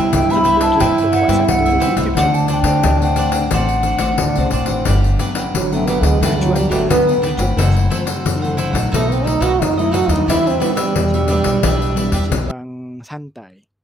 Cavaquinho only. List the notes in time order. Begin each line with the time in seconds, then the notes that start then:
Already playing: B4 C5 E5
0.30 B4 C5 E5
0.44 G4 B4 C5 E5
0.61 B4 C5 E5
0.80 G4 B4 C5 E5
1.12 G4 B4 C5 E5
1.28 G4 B4 C5 E5
1.66 B4 C5 E5
1.80 G4 B4 C5 E5
1.97 B4 C5 E5
2.17 D4 C5 D5 F#5
2.48 D4 C5 D5 F#5
2.67 C5 D5
3.02 C5 D5 F#5
3.17 D4 C5 D5 F#5
3.32 C5 D5 F#5
3.53 D4 C5 D5 F#5
3.85 D4 C5 D5 F#5
4.00 D4 C5 D5 F#5
4.37 C5 D5 F#5
4.52 D4 C5 D5 F#5
4.68 C5 D5 F#5
4.86 D4 G4 B4 F#5
5.20 D4 G4 B4 F#5
5.35 G4 B4 F#5
5.73 G4 B4 F#5
5.88 D4 G4 B4 F#5
6.04 G4 B4 F#5
6.22 D4 G4 B4 F#5
6.55 D4 G4 B4 F#5
6.71 D4 G4 B4 F#5
7.07 G4 B4 F#5
7.22 D4 G4 B4 F#5
7.37 G4 B4 F#5
7.57 E4 A4 C5 F#5
7.90 E4 A4 C5 F#5
8.05 A4 C5 F#5
8.42 A4 C5 F#5
8.57 E4 A4 C5 F#5
8.73 A4 C5 F#5
8.92 D#4 A4 B4 D#5
9.24 D#4 A4 B4 D#5
9.40 D#4 A4 B4 D#5
9.77 A4 B4 D#5
9.91 D#4 A4 B4 D#5
10.09 A4 B4 D#5
10.28 D4 G4 B4 E5
10.60 D4 G4 B4 E5
10.76 G4 B4 E5
11.14 G4 B4 E5
11.29 D4 G4 B4 E5
11.44 G4 B4 E5
11.64 D4 G4 B4 E5
11.96 D4 G4 B4 E5
12.13 D4 G4 B4 E5